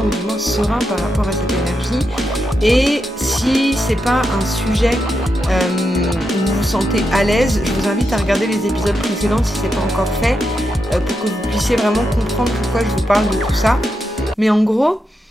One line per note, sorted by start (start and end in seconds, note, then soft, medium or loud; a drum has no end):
0.00 0.11 G#1 loud
0.00 2.48 G#3 medium
0.00 2.49 C#4 medium
0.00 2.48 G#4 medium
0.00 2.52 G#4 medium
0.00 2.52 C#5 medium
0.00 2.52 C#6 medium
0.00 snare soft
0.12 snare loud
0.12 closed hi-hat medium
0.21 snare medium
0.21 tambourine soft
0.29 snare medium
0.29 snare soft
0.29 closed hi-hat medium
0.29 open hi-hat medium
0.29 tambourine medium
0.46 0.62 B1 loud
0.46 closed hi-hat medium
0.55 tambourine soft
0.64 0.79 G#1 loud
0.64 kick medium
0.64 closed hi-hat medium
0.64 tambourine medium
0.81 snare loud
0.81 closed hi-hat medium
0.89 closed hi-hat soft
0.89 tambourine soft
0.98 1.48 G#1 loud
0.98 snare loud
0.98 snare soft
0.98 closed hi-hat medium
0.98 open hi-hat medium
0.98 tambourine medium
1.15 kick loud
1.15 closed hi-hat medium
1.24 snare medium
1.24 tambourine soft
1.32 snare soft
1.32 closed hi-hat medium
1.32 tambourine medium
1.41 snare medium
1.49 1.99 B1 loud
1.49 snare loud
1.49 closed hi-hat medium
1.49 open hi-hat medium
1.58 snare medium
1.58 tambourine soft
1.66 snare soft
1.66 closed hi-hat medium
1.66 open hi-hat medium
1.66 tambourine medium
1.84 closed hi-hat medium
1.92 tambourine soft
2.01 2.51 G#1 loud
2.01 kick loud
2.01 snare medium
2.01 closed hi-hat medium
2.01 tambourine medium
2.18 snare loud
2.18 closed hi-hat medium
2.27 tambourine soft
2.35 snare soft
2.35 closed hi-hat medium
2.35 open hi-hat medium
2.35 tambourine medium
2.44 snare soft
2.52 2.85 A1 medium
2.52 7.97 A3 medium
2.52 5.24 E4 medium
2.52 8.01 A4 medium
2.52 7.97 B4 medium
2.52 kick loud
2.52 closed hi-hat medium
2.61 tambourine soft
2.69 kick loud
2.69 snare soft
2.69 closed hi-hat medium
2.69 tambourine medium
2.75 8.01 C4 medium
2.75 snare soft
2.86 5.67 A5 medium
2.86 snare loud
2.86 closed hi-hat medium
2.95 snare soft
2.95 tambourine soft
3.04 8.01 E6 medium
3.04 snare medium
3.04 snare soft
3.04 closed hi-hat medium
3.04 open hi-hat medium
3.04 tambourine medium
3.21 3.36 C2 loud
3.21 closed hi-hat medium
3.29 tambourine soft
3.38 3.54 A1 loud
3.38 kick medium
3.38 closed hi-hat medium
3.38 tambourine medium
3.46 snare soft
3.55 snare loud
3.55 closed hi-hat medium
3.64 closed hi-hat soft
3.64 tambourine soft
3.72 4.22 A1 loud
3.72 closed hi-hat medium
3.72 open hi-hat medium
3.72 tambourine medium
3.89 kick loud
3.89 closed hi-hat medium
3.98 snare medium
3.98 tambourine soft
4.06 snare soft
4.06 closed hi-hat medium
4.06 tambourine medium
4.15 snare medium
4.23 4.74 A1 loud
4.23 snare loud
4.23 closed hi-hat medium
4.23 open hi-hat medium
4.32 snare medium
4.32 tambourine soft
4.41 snare soft
4.41 closed hi-hat medium
4.41 open hi-hat medium
4.41 tambourine medium
4.58 closed hi-hat medium
4.66 tambourine soft
4.75 4.91 A1 loud
4.75 kick loud
4.75 snare soft
4.75 closed hi-hat medium
4.75 tambourine medium
4.92 5.25 C2 loud
4.92 snare loud
4.92 closed hi-hat medium
5.01 tambourine soft
5.09 snare soft
5.09 closed hi-hat medium
5.09 open hi-hat medium
5.09 tambourine medium
5.18 snare soft
5.26 5.59 A1 loud
5.26 13.45 D#4 medium
5.26 kick loud
5.26 closed hi-hat medium
5.35 tambourine soft
5.44 kick loud
5.44 snare soft
5.44 closed hi-hat medium
5.44 closed hi-hat loud
5.44 tambourine medium
5.52 snare soft
5.56 8.01 G#5 medium
5.61 snare loud
5.61 closed hi-hat loud
5.61 closed hi-hat medium
5.69 snare soft
5.69 tambourine soft
5.78 snare medium
5.78 snare soft
5.78 closed hi-hat medium
5.78 open hi-hat medium
5.78 tambourine medium
5.95 6.11 C2 loud
5.95 closed hi-hat medium
6.04 tambourine soft
6.12 6.28 A1 loud
6.12 kick medium
6.12 closed hi-hat medium
6.12 closed hi-hat loud
6.12 tambourine medium
6.21 snare soft
6.29 snare loud
6.29 closed hi-hat medium
6.38 closed hi-hat soft
6.38 tambourine soft
6.46 6.96 A1 loud
6.46 closed hi-hat medium
6.46 open hi-hat medium
6.46 tambourine medium
6.55 snare soft
6.64 kick loud
6.64 snare loud
6.64 closed hi-hat medium
6.72 snare soft
6.72 tambourine soft
6.81 snare soft
6.81 closed hi-hat medium
6.81 closed hi-hat loud
6.81 tambourine medium
6.98 7.82 E1 loud
6.98 snare loud
6.98 closed hi-hat medium
6.98 open hi-hat medium
7.06 snare medium
7.06 snare soft
7.06 tambourine soft
7.15 snare soft
7.15 closed hi-hat medium
7.15 open hi-hat medium
7.15 tambourine medium
7.32 closed hi-hat medium
7.32 swell medium
7.41 tambourine soft
7.49 kick loud
7.49 closed hi-hat medium
7.49 closed hi-hat loud
7.49 tambourine medium
7.66 snare medium
7.66 snare loud
7.66 closed hi-hat medium
7.71 snare medium
7.71 closed hi-hat medium
7.75 snare medium
7.75 closed hi-hat medium
7.75 tambourine soft
7.79 snare medium
7.79 closed hi-hat medium
7.84 snare loud
7.84 snare soft
7.84 closed hi-hat medium
7.84 open hi-hat medium
7.84 tambourine medium
7.92 snare soft
8.01 8.34 G#1 loud
8.01 13.45 G#3 medium
8.01 10.72 G#4 medium
8.01 13.49 G#4 medium
8.01 kick loud
8.01 closed hi-hat medium
8.01 crash medium
8.09 tambourine soft
8.18 13.49 C#5 medium
8.18 13.49 B5 medium
8.18 kick loud
8.18 snare soft
8.18 closed hi-hat medium
8.18 closed hi-hat loud
8.18 tambourine medium
8.26 snare soft
8.35 snare loud
8.35 closed hi-hat medium
8.44 snare medium
8.44 tambourine soft
8.50 11.44 F#5 medium
8.50 snare medium
8.50 snare soft
8.50 closed hi-hat medium
8.50 open hi-hat medium
8.50 tambourine medium
8.69 8.85 B1 loud
8.69 closed hi-hat medium
8.78 tambourine soft
8.86 9.02 G#1 loud
8.86 kick medium
8.86 closed hi-hat medium
8.86 closed hi-hat loud
8.86 tambourine medium
8.95 snare soft
8.95 snare medium
9.04 snare loud
9.04 closed hi-hat medium
9.12 closed hi-hat soft
9.12 tambourine soft
9.21 9.71 G#1 loud
9.21 closed hi-hat medium
9.21 open hi-hat medium
9.21 tambourine medium
9.38 kick loud
9.38 closed hi-hat medium
9.46 snare medium
9.46 tambourine soft
9.55 snare soft
9.55 closed hi-hat medium
9.55 tambourine medium
9.64 snare medium
9.72 10.22 G#1 loud
9.72 snare loud
9.72 closed hi-hat medium
9.72 open hi-hat medium
9.81 snare medium
9.81 tambourine soft
9.89 snare soft
9.89 closed hi-hat medium
9.89 open hi-hat medium
9.89 tambourine medium
10.06 closed hi-hat medium
10.15 tambourine soft
10.24 10.39 G#1 loud
10.24 kick loud
10.24 snare medium
10.24 closed hi-hat medium
10.24 closed hi-hat loud
10.24 tambourine medium
10.41 10.74 B1 medium
10.41 snare loud
10.41 closed hi-hat medium
10.49 tambourine soft
10.58 snare medium
10.58 closed hi-hat medium
10.58 open hi-hat medium
10.58 tambourine medium
10.66 snare medium
10.75 11.08 G#1 loud
10.75 13.47 F#4 medium
10.75 kick loud
10.75 closed hi-hat medium
10.84 tambourine soft
10.92 kick loud
10.92 snare soft
10.92 closed hi-hat medium
10.92 tambourine medium
11.01 snare soft
11.09 snare loud
11.09 closed hi-hat medium
11.18 snare medium
11.18 tambourine soft
11.26 snare medium
11.26 snare soft
11.26 closed hi-hat medium
11.26 open hi-hat medium
11.26 tambourine medium
11.34 13.49 G#5 medium
11.44 11.59 B1 loud
11.44 closed hi-hat medium
11.52 tambourine soft
11.61 11.76 G#1 loud
11.61 kick medium
11.61 closed hi-hat medium
11.61 tambourine medium
11.78 snare loud
11.78 closed hi-hat medium
11.86 closed hi-hat soft
11.86 tambourine soft
11.95 12.45 G#1 loud
11.95 snare loud
11.95 snare soft
11.95 closed hi-hat medium
11.95 open hi-hat medium
11.95 tambourine medium
12.12 kick loud
12.12 closed hi-hat medium
12.21 snare medium
12.21 tambourine soft
12.29 snare soft
12.29 closed hi-hat medium
12.29 tambourine medium
12.38 snare medium
12.46 12.96 B1 loud
12.46 snare loud
12.46 closed hi-hat medium
12.46 open hi-hat medium
12.55 snare medium
12.55 tambourine soft
12.64 snare soft
12.64 closed hi-hat medium
12.64 open hi-hat medium
12.64 tambourine medium
12.81 closed hi-hat medium
12.89 tambourine soft
12.98 13.48 G#1 loud
12.98 kick loud
12.98 snare medium
12.98 closed hi-hat medium
12.98 tambourine medium
13.15 snare loud
13.15 closed hi-hat medium
13.24 tambourine soft
13.32 snare soft
13.32 closed hi-hat medium
13.32 open hi-hat medium
13.32 tambourine medium
13.41 snare soft
13.41 zap medium
13.49 13.82 A1 loud
13.49 14.34 A3 medium
13.49 14.34 E4 medium
13.49 14.34 A4 medium
13.49 14.34 B4 medium
13.49 kick loud
13.49 closed hi-hat medium
13.58 tambourine soft
13.66 kick loud
13.66 snare soft
13.66 closed hi-hat medium
13.66 tambourine medium
13.73 14.34 C4 medium
13.73 snare soft
13.83 snare loud
13.83 closed hi-hat medium
13.92 14.34 E5 loud
13.92 snare medium
13.92 tambourine soft
14.01 snare medium
14.01 snare soft
14.01 closed hi-hat medium
14.01 open hi-hat medium
14.01 tambourine medium
14.18 14.34 C2 loud
14.18 closed hi-hat medium
14.26 tambourine soft